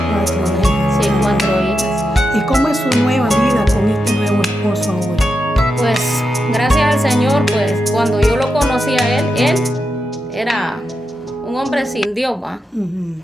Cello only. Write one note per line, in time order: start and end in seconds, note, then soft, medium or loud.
0.00 0.55 E2 medium
0.63 2.06 C#2 loud
2.90 3.18 G#2 medium
3.28 3.56 C#2 medium
3.67 5.10 G#2 medium
5.56 6.62 B2 medium
6.70 8.14 G#2 loud
8.99 9.26 G#2 medium
9.37 9.64 B2 medium